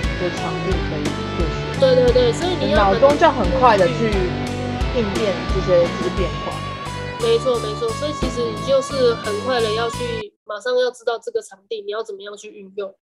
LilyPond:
<<
  \new Staff \with { instrumentName = "Lead electric guitar" } { \time 6/8 \key g \lydian \tempo 4. = 59 << { cis'''8 fis''8 g''8 a''4 cis''8 | d''4 fis''8 d''4 e''8 | b'4 e''8 d''4 cis''8~ | cis''4 b'8 d''4 cis''8 |
cis''4 d''8 cis''4 b'8 | } \\ { cis''8 fis'8 g'8 a'4 cis'8 | d'4 fis'8 d'4 e'8 | b2 r4 | r2. |
r2. | } >> }
  \new Staff \with { instrumentName = "Tonewheel organ" } { \time 6/8 \key g \lydian <a e' b' cis''>4 <g d' d'' g''>4 <a e' b' cis''>4 | <b d' fis'>2.~ | <b d' fis'>2. | r2. |
r2. | }
  \new Staff \with { instrumentName = "Distorted electric guitar" } { \clef bass \time 6/8 \key g \lydian <a, e a>8 <a, e>8 <g, d g>4 <d a d'>8 <a, e>8 | <g, d g>8 <g, d>8 <d a d'>8 <g, d>8 <b, fis b>8 <g, d>8 | <g, d g>8 <g, d>8 <e, b, e>8 <b, fis b>8 <d a d'>8 <b, fis b>8 | r2. |
r2. | }
  \new Staff \with { instrumentName = "Overdriven electric guitar" } { \clef bass \time 6/8 \key g \lydian <a, e a>8 <a, e>8 <g, d g>4 <d a d'>8 <a, e>8 | <g, d g>8 <g, d>8 <d a d'>8 <g, d>8 <b, fis b>8 <g, d>8 | <g, d g>8 <g, d>8 <e, b, e>8 <b, fis b>8 <d a d'>8 <b, fis b>8 | r2. |
r2. | }
  \new Staff \with { instrumentName = "Fingered electric bass" } { \clef bass \time 6/8 \key g \lydian a,,8 a,,8 g,,4 d,8 a,,8 | g,,8 g,,8 d,8 g,,8 b,,8 g,,8 | g,,8 g,,8 e,,8 b,,8 d,8 b,,8 | g,,8 g,,8 g,,8 d,8 d,8 g,,8 |
a,,4 a,,8 g,8 a,,8 a,,8 | }
  \new DrumStaff \with { instrumentName = "Drums" } \drummode { \time 6/8 <bd cymr>8 cymr8 <bd cymr>8 <cymr sn>8 <bd cymr>8 cymr8 | <bd cymr>8 cymr8 <bd cymr>8 <cymr sn>8 <bd cymr>8 cymr8 | <bd cymr>8 cymr8 <bd cymr>8 <cymr sn>8 <bd cymr>8 sn16 sn16 | <cymc bd>8 hh8 hh8 hh8 hh8 hh8 |
<hh bd sn>8 hh8 hh8 hh8 hh8 hh8 | }
>>